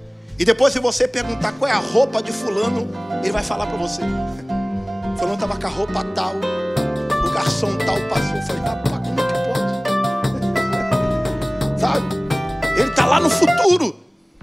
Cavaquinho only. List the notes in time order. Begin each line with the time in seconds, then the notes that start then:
1.22 F4 A4 C5 D5
1.40 A4 C5 D5
1.56 muted cavaquinho stroke
1.71 A4 C5 D5
2.09 A4 C5 D5
2.24 F4 A4 C5 D5
2.40 A4 C5 D5
2.60 D4 G4 B4 F5
2.79 muted cavaquinho stroke
2.93 D4 G4 B4 F5
3.10 G4 B4 F5
3.49 G4 B4 F5
3.63 D4 G4 B4 F5
3.80 G4 B4 F5
4.00 F4 A#4 C5 F5
4.18 A#4 C5 F5
4.32 muted cavaquinho stroke
4.49 A#4 C5 F5
4.87 A#4 C5 F5
5.02 F4 A#4 C5 F5
5.19 A#4 C5 F5
5.38 D#4 A4 B4 D#5
5.57 muted cavaquinho stroke
5.72 D#4 A4 B4 D#5
5.88 A4 B4 D#5
6.27 A4 B4 D#5
6.42 D#4 A4 B4 D#5
6.58 A4 B4 D#5
6.77 F4 A4 C5 D5
6.96 A4 C5 D5
7.11 muted cavaquinho stroke
7.27 A4 C5 D5
7.65 A4 C5 D5
7.80 F4 A4 C5 D5
7.96 A4 C5 D5
8.16 D4 G4 B4 F5
8.33 muted cavaquinho stroke
8.48 D4 G4 B4 F5
8.63 G4 B4 F5
9.02 G4 B4 F5
9.17 D4 G4 B4 F5
9.33 G4 B4 F5
9.54 F4 A#4 C5 F5
9.71 A#4 C5 F5
9.88 muted cavaquinho stroke
10.04 A#4 C5 F5
10.42 A#4 C5 F5
10.57 F4 A#4 C5 F5
10.72 A#4 C5 F5
10.92 D#4 A4 B4 D#5
11.10 muted cavaquinho stroke
11.25 D#4 A4 B4 D#5
11.41 A4 B4 D#5
11.81 A4 B4 D#5
11.94 D#4 A4 B4 D#5
12.09 A4 B4 D#5
12.30 G4 A#4 D5 E5
12.49 A#4 D5 E5
12.63 muted cavaquinho stroke
12.80 A#4 D5 E5
13.18 A#4 D5 E5
13.33 G4 A#4 D5 E5
13.49 A#4 D5 E5